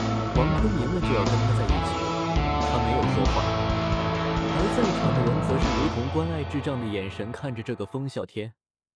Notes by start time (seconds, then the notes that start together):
Already playing: A1 A2 E4 A4 C#5 E5
0.32 D#2 C#4 A4 C#5 E5, kick
0.36 D#3
0.55 A1 A2 E4 A4 C#5 F#5, kick
0.59 open hi-hat
1.01 A1 A2 E4 A4 C#5 E5
1.21 A2 E4 A4 C#5 E5, open hi-hat
1.26 A1, snare
1.69 E2 E3 E4 A4 C#5 E5, kick
1.90 E4 A4 C#5 E5, open hi-hat
2.34 D2 D3 E4 A4 C#5 E5, kick
2.59 E4 A4 C#5 E5, snare
3.02 C2 C3 E4 A4 C#5 G5, mid tom
3.14 floor tom
3.25 A1 A2 E3 E4 A4 C#5 E5, kick, crash
3.30 A3
3.70 kick, crash
3.81 crash
3.92 kick, crash
4.15 crash
4.37 kick, crash
4.48 crash
4.59 kick, crash
4.83 snare
5.04 high tom
5.15 mid tom
5.27 mid tom
5.50 floor tom
5.60 A1 A2 E3 E4 A4 C#5 E5, kick, crash
5.64 A3, snare